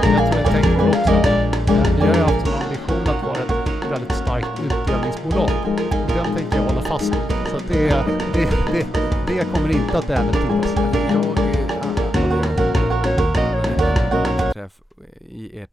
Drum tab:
CC |----------------|x---------------|----------------|----------------|
RD |x-xxx-xxx-xxx-xx|x-xxx-xxx-xxx-xx|x-xxx-xxx-xxx-xx|x-xxx-xxx-xxx-xx|
SD |r-r-r-r-r-r-r-r-|-r--r-r--r-r-r-r|-r--r-r--r-r-r-r|-r--r-r--r-r-r-r|
BD |o--oo--oo--oo--o|o--oo--oo--oo--o|o--oo--oo--oo--o|o--oo--oo--oo--o|

CC |----------------|----------------|
RD |x-xxx-xxx-xxx-xx|x-xxx-xxx-xxx-xx|
SD |-r--r-r--r-r-r-r|r-r-r-r-r-r-r-r-|
BD |o--oo--oo--oo--o|o--oo--oo--oo--o|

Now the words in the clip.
Och jag tror, jag tänker väl också att eh, vi har ju haft som ambition att vara ett väldigt starkt utdelningsbolag. Och den tänker jag hålla fast vid. Så att det, det, det, det kommer inte att äventyras. Alltså jag eh, var med och, och, och anordnade en, en aktieträff eh, i ert